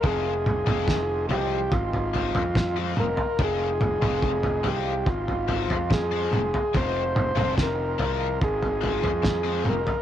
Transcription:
<<
  \new Staff \with { instrumentName = "Tonewheel organ" } { \time 4/4 \key f \minor \tempo 4 = 72 <ees'' f'' c'''>1~ | <ees'' f'' c'''>1~ | <ees'' f'' c'''>1 | }
  \new Staff \with { instrumentName = "Transistor combo organ" } { \time 4/4 \key f \minor aes'4. g'8 f'4 f'8 bes'8 | aes'4. g'8 f'4 aes'4 | c''4 bes'4 aes'4. bes'8 | }
  \new Staff \with { instrumentName = "Overdriven electric guitar" } { \time 4/4 \key f \minor <f aes c' f'>16 r8 <f aes c' f'>16 r8 <f aes c' f'>16 r8. <f aes c' f'>16 r8 <f aes c' f'>16 r8 | <f aes c' f'>16 r8 <f aes c' f'>16 r8 <f aes c' f'>16 r8. <f aes c' f'>16 r8 <f aes c' f'>16 r8 | <f aes c' f'>16 r8 <f aes c' f'>16 r8 <f aes c' f'>16 r8. <f aes c' f'>16 r8 <f aes c' f'>16 r8 | }
  \new Staff \with { instrumentName = "Fingered electric bass" } { \clef bass \time 4/4 \key f \minor f,,8. f,,8. c,8 aes,,8. f,8. f,,16 r16 | f,,8. f,,8. c,8 aes,,8. f,8. f,,16 r16 | f,,8. f,,8. c,8 aes,,8. f,8. f,,16 r16 | }
  \new DrumStaff \with { instrumentName = "Drums" } \drummode { \time 4/4 <bd tomfh>8 <tomfh toml>16 <tomfh toml>16 <bd sn>8 tomfh8 <bd tomfh>16 tomfh16 tomfh16 tomfh16 <bd sn toml>8 toml16 tomfh16 | <bd tomfh>8 <tomfh toml>16 <tomfh toml>16 bd16 tomfh16 tomfh8 <bd tomfh>16 tomfh16 tomfh16 tomfh16 <bd sn toml>8 toml16 tomfh16 | <bd tomfh>8 <tomfh toml>16 <tomfh toml>16 <bd sn>8 tomfh8 <bd tomfh>16 tomfh16 tomfh16 tomfh16 <bd sn toml>8 toml16 tomfh16 | }
>>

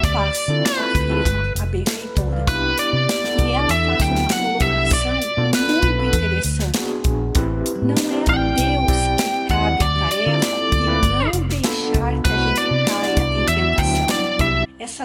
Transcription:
<<
  \new Staff \with { instrumentName = "Lead electric guitar" } { \time 4/4 \key c \lydian \tempo 4 = 98 d''4 b'4. r4. | b'8 d''4. e''8 g''8 fis''8 e''8 | d''4 b'4. r4. | r4. g''2 fis''8 |
d''8 d''2 r4. | b'8 d''4. e''8 g''8 d''8 e''8 | }
  \new Staff \with { instrumentName = "Tine electric piano" } { \time 4/4 \key c \lydian << { r2. a'16 b'16 d''16 f''16~ | f''16 r2. r8. | r1 | r1 |
r2. b''4 | r1 | } \\ { r8. <c' e' f' a'>8. r16 <c' e' f' a'>16 r2 | <b d' e' fis' g'>8. r8 <b d' e' a'>8. r8 <fis b d' e'>8. r16 <b d' e' g'>8 | r8. <b d' f' a'>8. r16 <b d' f' a'>16 r4 <b d' fis' gis'>8. r16 | <c' e' g' b'>8. r8 <c' e' g' d''>8. r8 <c' e' g' d''>8. r16 <c' e' g' b'>8 |
r8. <c' e' f' a'>8. r16 <c' e' f' b'>16 r4 <b d' f' a'>8. r16 | <b d' e' fis'>8. r8 <b d' e' fis'>8. r8 <fis b d' e'>8. r16 <b d' e' g'>8 | } >> }
  \new Staff \with { instrumentName = "Fingered electric bass" } { \clef bass \time 4/4 \key c \lydian d,8 r16 d16 r8 d,8 g,,8 f,,8 r8 cis,8 | c,8 r16 c16 r8 c,8 e,8 d,8 r8 c,8 | b,,8 r16 b,16 r8 b,,8 e,8 d,8 r8 ais,,8 | a,,8 r16 a,16 r8 a,,8 c,8 b,,8 r8 dis,8 |
d,8 r16 d16 r8 d,8 g,,8 f,,8 r8 cis,8 | c,8 r16 c16 r8 c,8 e,8 d,8 r8 c,8 | }
  \new DrumStaff \with { instrumentName = "Drums" } \drummode { \time 4/4 <hh bd>8 hh8 <hh sn>8 <hh bd>8 <hh bd>8 hh8 <hh sn>8 <hh bd>8 | <hh bd>8 hh8 <hh sn>16 sn16 <hh bd>8 hh8 <hh bd>16 sn16 <hh sn>8 <hh bd>8 | <hh bd>8 hh8 <hh sn>16 sn16 <hh bd>8 <hh bd>8 hh16 sn16 <hh sn>8 <hh bd>8 | <hh bd>8 hh8 <hh sn>8 <hh bd>8 hh8 <hh bd>8 <hh sn>8 <hh bd>8 |
<hh bd>8 hh8 <hh sn>8 <hh bd>8 <hh bd>8 hh16 sn16 <hh sn>8 <hh bd>8 | <hh bd>8 hh8 <hh sn>16 sn16 <hh bd>8 hh8 <hh bd>16 sn16 <hh sn>8 <hh bd>8 | }
>>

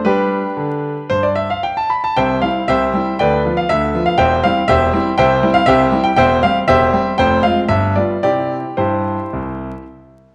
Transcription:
<<
  \new Staff \with { instrumentName = "Grand piano" } { \time 4/4 \key c \major \tempo 4 = 118 <d' g' b'>2 c''16 d''16 e''16 f''16 g''16 a''16 b''16 a''16 | <c'' e'' g''>8 f''8 <g' c'' e''>4 <b' d'' g''>8. f''16 e''8. f''16 | <c'' e'' g''>8 f''8 <g' c'' e''>4 <c'' e'' g''>8. f''16 <g' c'' e''>8. g''16 | <c'' e'' g''>8 f''8 <g' c'' e''>4 <c'' g''>8 f''8 e''8 d''8 |
<g' d''>4 <e' g' c''>2 r4 | }
  \new Staff \with { instrumentName = "Grand piano" } { \clef bass \time 4/4 \key c \major g4 d4 g,4 r4 | <c, c>8 <g c' e'>8 <c, c>8 <g c' e'>8 <d, d>8 <f b f'>8 <d, d>8 <f b f'>8 | <e,, e,>8 <g c' e'>8 <e,, e,>8 <g c' e'>8 <c, c>8 <g c' e'>8 <c, c>8 <g c' e'>8 | <e,, e,>8 <g c' g'>8 <e,, e,>8 <g c' g'>8 <f,, f,>8 <aes c' f'>8 <g,, g,>8 <g b f'>8 |
<c c' e'>4 g,4 c,4 r4 | }
>>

